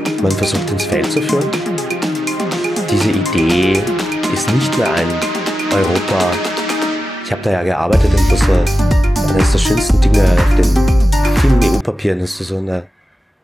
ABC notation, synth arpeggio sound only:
X:1
M:4/4
L:1/16
Q:1/4=122
K:Gphr
V:1 name="Synth arpeggio sound"
A z c' G z A A z A z c' G z A A z | A z c' G z A A z A z c' G z A A z | A z c' G A z c' G A z c' G A z c' G | A z A z A z A z8 z |
[Gg] z [bb'] [Ff] z [Gg] [Gg] z [bb'] [Ff] z [Gg] [Gg] z [bb'] [Ff] | z [Gg] [Gg] z [bb'] [Ff] z [Gg] [Gg] z [bb'] [Ff] z [Gg] [Gg] z |]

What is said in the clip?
man versucht ins Feld zu führen. Diese Idee ist nicht mehr ein Europa. Ich habe da ja gearbeitet in Brüssel. Das ist eines der schönsten Dinge auf den vielen EU-Papieren, ist so in der